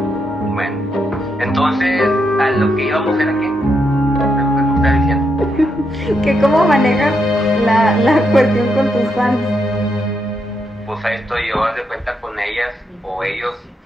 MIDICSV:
0, 0, Header, 1, 7, 480
1, 0, Start_track
1, 0, Key_signature, -4, "major"
1, 0, Tempo, 525394
1, 1331, Time_signature, 4, 2, 24, 8
1, 1816, Tempo, 552995
1, 3736, Tempo, 597610
1, 4696, Tempo, 627615
1, 9252, End_track
2, 0, Start_track
2, 0, Title_t, "Violin section"
2, 0, Program_c, 0, 48
2, 0, Note_on_c, 0, 75, 49
2, 250, Note_off_c, 0, 75, 0
2, 853, Note_on_c, 0, 75, 47
2, 1208, Note_off_c, 0, 75, 0
2, 1815, Note_on_c, 0, 75, 50
2, 2165, Note_off_c, 0, 75, 0
2, 2759, Note_on_c, 0, 78, 50
2, 3118, Note_off_c, 0, 78, 0
2, 3740, Note_on_c, 0, 76, 43
2, 4090, Note_off_c, 0, 76, 0
2, 4696, Note_on_c, 0, 77, 35
2, 5058, Note_off_c, 0, 77, 0
2, 5184, Note_on_c, 0, 75, 42
2, 8219, Note_off_c, 0, 75, 0
2, 9252, End_track
3, 0, Start_track
3, 0, Title_t, "Violin section"
3, 0, Program_c, 1, 48
3, 0, Note_on_c, 1, 70, 46
3, 253, Note_off_c, 1, 70, 0
3, 859, Note_on_c, 1, 70, 46
3, 1211, Note_off_c, 1, 70, 0
3, 1813, Note_on_c, 1, 72, 45
3, 2165, Note_off_c, 1, 72, 0
3, 2757, Note_on_c, 1, 72, 48
3, 3117, Note_off_c, 1, 72, 0
3, 3731, Note_on_c, 1, 73, 42
3, 4086, Note_off_c, 1, 73, 0
3, 4693, Note_on_c, 1, 70, 33
3, 5057, Note_off_c, 1, 70, 0
3, 5183, Note_on_c, 1, 72, 35
3, 8218, Note_off_c, 1, 72, 0
3, 9252, End_track
4, 0, Start_track
4, 0, Title_t, "Clarinet"
4, 0, Program_c, 2, 71
4, 0, Note_on_c, 2, 61, 56
4, 1061, Note_off_c, 2, 61, 0
4, 1335, Note_on_c, 2, 60, 58
4, 1784, Note_off_c, 2, 60, 0
4, 1818, Note_on_c, 2, 67, 74
4, 2286, Note_on_c, 2, 66, 65
4, 2299, Note_off_c, 2, 67, 0
4, 2518, Note_off_c, 2, 66, 0
4, 2524, Note_on_c, 2, 65, 60
4, 2752, Note_off_c, 2, 65, 0
4, 2757, Note_on_c, 2, 63, 65
4, 3231, Note_off_c, 2, 63, 0
4, 3241, Note_on_c, 2, 61, 63
4, 4906, Note_off_c, 2, 61, 0
4, 5183, Note_on_c, 2, 56, 41
4, 8218, Note_off_c, 2, 56, 0
4, 9252, End_track
5, 0, Start_track
5, 0, Title_t, "Harp"
5, 0, Program_c, 3, 46
5, 0, Note_on_c, 3, 44, 44
5, 0, Note_on_c, 3, 58, 39
5, 0, Note_on_c, 3, 61, 31
5, 0, Note_on_c, 3, 67, 40
5, 0, Note_on_c, 3, 73, 42
5, 135, Note_on_c, 3, 70, 37
5, 365, Note_off_c, 3, 44, 0
5, 376, Note_on_c, 3, 44, 40
5, 607, Note_off_c, 3, 58, 0
5, 618, Note_on_c, 3, 58, 38
5, 845, Note_off_c, 3, 67, 0
5, 856, Note_on_c, 3, 67, 41
5, 1081, Note_off_c, 3, 70, 0
5, 1092, Note_on_c, 3, 70, 45
5, 1318, Note_off_c, 3, 44, 0
5, 1329, Note_on_c, 3, 44, 47
5, 1349, Note_off_c, 3, 70, 0
5, 1350, Note_off_c, 3, 58, 0
5, 1350, Note_off_c, 3, 67, 0
5, 1351, Note_off_c, 3, 61, 0
5, 1353, Note_off_c, 3, 73, 0
5, 1567, Note_on_c, 3, 60, 42
5, 1815, Note_on_c, 3, 68, 46
5, 2047, Note_on_c, 3, 72, 39
5, 2269, Note_off_c, 3, 44, 0
5, 2280, Note_on_c, 3, 44, 50
5, 2508, Note_off_c, 3, 60, 0
5, 2518, Note_on_c, 3, 60, 35
5, 2747, Note_off_c, 3, 68, 0
5, 2758, Note_on_c, 3, 68, 42
5, 2988, Note_off_c, 3, 72, 0
5, 2998, Note_on_c, 3, 72, 44
5, 3238, Note_on_c, 3, 49, 43
5, 3259, Note_off_c, 3, 44, 0
5, 3260, Note_off_c, 3, 60, 0
5, 3261, Note_off_c, 3, 72, 0
5, 3486, Note_on_c, 3, 61, 38
5, 3725, Note_off_c, 3, 68, 0
5, 3735, Note_on_c, 3, 68, 43
5, 3972, Note_on_c, 3, 73, 34
5, 4212, Note_on_c, 3, 51, 40
5, 4227, Note_off_c, 3, 49, 0
5, 4229, Note_off_c, 3, 68, 0
5, 4451, Note_on_c, 3, 58, 31
5, 4695, Note_on_c, 3, 67, 32
5, 4940, Note_on_c, 3, 70, 29
5, 5181, Note_on_c, 3, 44, 29
5, 5201, Note_off_c, 3, 58, 0
5, 5201, Note_off_c, 3, 61, 0
5, 5201, Note_off_c, 3, 67, 0
5, 5201, Note_off_c, 3, 73, 0
5, 5202, Note_off_c, 3, 51, 0
5, 5202, Note_off_c, 3, 70, 0
5, 5236, Note_on_c, 3, 56, 29
5, 5288, Note_on_c, 3, 60, 29
5, 5344, Note_on_c, 3, 63, 31
5, 5396, Note_on_c, 3, 68, 31
5, 5449, Note_on_c, 3, 75, 31
5, 8216, Note_off_c, 3, 44, 0
5, 8270, Note_off_c, 3, 56, 0
5, 8323, Note_off_c, 3, 60, 0
5, 8378, Note_off_c, 3, 63, 0
5, 8430, Note_off_c, 3, 68, 0
5, 8484, Note_off_c, 3, 75, 0
5, 9252, End_track
6, 0, Start_track
6, 0, Title_t, "Viola section"
6, 0, Program_c, 4, 48
6, 0, Note_on_c, 4, 55, 46
6, 253, Note_off_c, 4, 55, 0
6, 856, Note_on_c, 4, 55, 44
6, 1209, Note_off_c, 4, 55, 0
6, 1818, Note_on_c, 4, 56, 47
6, 2167, Note_off_c, 4, 56, 0
6, 2759, Note_on_c, 4, 56, 43
6, 3118, Note_off_c, 4, 56, 0
6, 3736, Note_on_c, 4, 56, 37
6, 4088, Note_off_c, 4, 56, 0
6, 4696, Note_on_c, 4, 55, 33
6, 5058, Note_off_c, 4, 55, 0
6, 5178, Note_on_c, 4, 56, 40
6, 8213, Note_off_c, 4, 56, 0
6, 9252, End_track
7, 0, Start_track
7, 0, Title_t, "Cello section"
7, 0, Program_c, 5, 48
7, 375, Note_on_c, 5, 44, 53
7, 755, Note_off_c, 5, 44, 0
7, 1323, Note_on_c, 5, 44, 59
7, 1710, Note_off_c, 5, 44, 0
7, 2280, Note_on_c, 5, 44, 60
7, 2658, Note_off_c, 5, 44, 0
7, 3235, Note_on_c, 5, 37, 58
7, 3627, Note_off_c, 5, 37, 0
7, 4207, Note_on_c, 5, 39, 45
7, 4591, Note_off_c, 5, 39, 0
7, 5180, Note_on_c, 5, 44, 38
7, 8215, Note_off_c, 5, 44, 0
7, 9252, End_track
0, 0, End_of_file